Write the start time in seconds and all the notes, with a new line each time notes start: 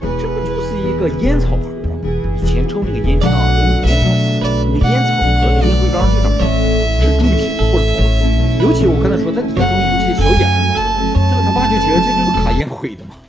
0.02 E1 E3 B3 E4 G#4 B4
0.42 E3 B3 E4 G#4
0.83 E3 B3 E4 G#4
1.22 E1 E3 B3 E4 G#4
1.44 B3 E4 G#4
1.84 E2
2.02 E1 E3 B3 E4 G#4
2.24 F#1
2.42 E1 E3 B3 E4 G#4
2.64 B3 E4 G#4
2.82 G#1 E3 B3 E4 G#4
3.04 E1 B3 E4 G#4
3.21 B1 B2 D3 F#3 A3 B3 D4 A4 D5 F#5
3.63 F#3 A3 D4 A4
3.84 B1 A3 D4 A4 B4 E5
4.01 B2 F#3 A3 D4 A4
4.41 B1 B4 D5
4.81 B2 D5 F#5
5.04 A3 D4 A4
5.21 B1 F#3 A3 D4 A4
5.43 C#5
5.61 B2 F#3 A3 D4 A4 D5
6.00 G#1 F#3 A3 D4 A4 B4
6.22 A3 D4 A4
6.39 A1 A2 E3 A3 C#4 E4 A4 C#5 E5
6.80 A3 C#4 E4 A4
7.01 C#2 A3 C#4 E4 A4
7.20 A2 E3 A3 C#4 E4 A4 E5
7.42 A3 C#4 E4 A4
7.59 A1 A4
7.98 A1 C#5
8.20 A3 C#4 E4 A4
8.39 B1 A3 C#4 E4 A4
8.60 B4
8.78 A2 E3 A3 C#4 E4 A4
9.18 A3 C#4 E4 A4
9.39 A3 C#4 E4 A4
9.56 F#1 F#2 C#3 F#3 A3 C#4 A4 C#5 F#5
9.96 F#3 A3 C#4 A4
10.18 F#1 F#3 A3 C#4 A4 G#5
10.36 F#2 C#3 F#3 A3 C#4 A4
10.57 F#3 A3 C#4 A4
10.75 F#1 A4 A5
10.97 F#3 A3 C#4 A4
11.15 F#2 C#5 A5
11.37 F#3 A3 C#4 A4
11.54 F#1 F#3 A3 C#4 A4
11.77 B4
11.93 F#2 C#3 F#3 A3 C#4 A4
12.33 E1 F#3 A3 C#4 A4
12.55 F#3 A3 C#4 A4